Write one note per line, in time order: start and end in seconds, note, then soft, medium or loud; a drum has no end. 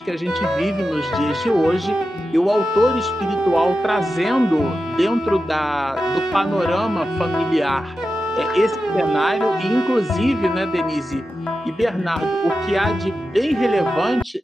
0.00 0.28 E2 medium
0.00 0.89 B2 medium
0.00 1.53 E3 medium
0.10 tabla te medium
0.27 2.73 E2 medium
0.27 0.45 B4 medium
0.43 0.62 C#5 medium
0.43 tabla na medium
0.60 0.80 D5 medium
0.79 0.95 C#5 medium
0.79 tabla te medium
0.90 3.34 B2 medium
0.95 1.14 B4 medium
1.12 1.32 A4 medium
1.12 tabla na medium
1.12 tabla ge medium
1.30 1.50 B4 medium
1.48 1.67 G4 medium
1.48 tabla te medium
1.53 2.12 E3 medium
1.65 1.82 F#4 medium
1.65 tabla ge soft
1.83 2.03 G4 medium
1.83 tabla te medium
2.01 2.18 F#4 medium
2.01 tabla te medium
2.12 3.97 E3 medium
2.18 tabla ke medium
2.35 tabla te medium
2.50 3.21 A4 medium
2.50 tabla tin medium
2.74 5.19 E2 medium
2.87 tabla na medium
3.20 3.91 G4 medium
3.20 tabla te medium
3.35 5.82 B2 medium
3.35 tabla te medium
3.56 tabla ke medium
3.73 tabla te medium
3.90 4.02 G4 medium
3.90 tabla na medium
3.97 4.57 E3 medium
4.02 4.61 F#4 medium
4.25 tabla na medium
4.57 6.43 E3 medium
4.57 5.63 E4 medium
4.57 tabla tin medium
4.57 tabla ge medium
4.94 tabla na medium
5.19 7.65 E2 medium
5.28 tabla na medium
5.63 tabla te medium
5.82 8.27 B2 medium
5.97 6.34 F#4 medium
5.97 tabla na medium
6.32 6.60 D4 medium
6.32 tabla ke medium
6.43 7.04 E3 medium
6.49 tabla te medium
6.59 6.70 F#4 medium
6.65 7.04 E4 medium
6.65 tabla na medium
6.65 tabla ge medium
7.00 8.86 E3 medium
7.00 7.70 F#4 medium
7.00 tabla te medium
7.17 tabla ge soft
7.34 tabla na medium
7.66 10.10 E2 medium
7.66 tabla ke medium
7.97 8.05 B4 medium
8.03 8.75 A4 medium
8.03 tabla tin medium
8.27 10.71 B2 medium
8.38 tabla na medium
8.73 8.89 G#4 medium
8.73 tabla te medium
8.86 9.50 E3 medium
8.86 9.44 G4 medium
8.86 tabla te medium
9.07 tabla ke medium
9.23 tabla te medium
9.41 9.55 G4 medium
9.41 tabla na medium
9.50 11.32 E3 medium
9.55 10.14 F#4 medium
9.75 tabla na medium
10.10 12.52 E2 medium
10.10 11.14 E4 medium
10.10 tabla tin medium
10.10 tabla ge medium
10.44 tabla na medium
10.71 13.15 B2 medium
10.79 tabla na medium
11.13 tabla ke medium
11.30 11.91 E3 medium
11.30 tabla te medium
11.47 tabla na medium
11.81 tabla ke medium
11.91 13.74 E3 medium
11.99 tabla te medium
12.16 12.53 G4 medium
12.16 tabla ke medium
12.50 14.22 E2 medium
12.50 12.85 F#4 medium
12.50 tabla na medium
12.84 13.17 E4 medium
12.84 tabla na medium
12.84 tabla ge medium
13.15 14.22 B2 medium
13.52 13.90 G4 medium
13.52 tabla ke medium
13.74 14.22 E3 medium
13.86 14.22 F#4 medium
13.86 tabla na medium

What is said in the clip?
que a gente vive nos dias de hoje e o autor espiritual trazendo dentro da, do panorama familiar é, esse cenário, e inclusive, né, Denise, e Bernardo, o que há de bem relevante